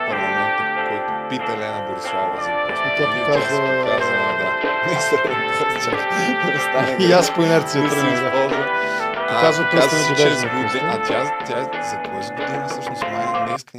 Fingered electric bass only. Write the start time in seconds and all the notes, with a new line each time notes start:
0.11 D2
0.59 D2
1.08 D2
1.73 G1
2.20 A1
2.37 F1
2.53 G1
2.69 A1
3.33 B1
3.66 B1
4.30 A1
4.63 E1
4.95 G1
5.27 D2
5.76 D2
6.24 D2
6.88 G1
7.53 B1
7.85 C2
8.50 D2
8.82 D2
9.46 C2
9.79 G1
10.11 B1
10.44 D2
10.92 D2
11.40 D2
11.73 E2
12.05 D2
12.70 C2
13.02 D2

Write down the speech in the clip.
парламента, който пита Лена Борислава за въпросното И тя видео показва- и тя си показа, да, не среден пръст, чакай, да не стане И аз по инерция да тръгнах, да. използва. Показва пръста на си, че е пръст, А тя, тя за кой е сгодена всъщност? Май днеска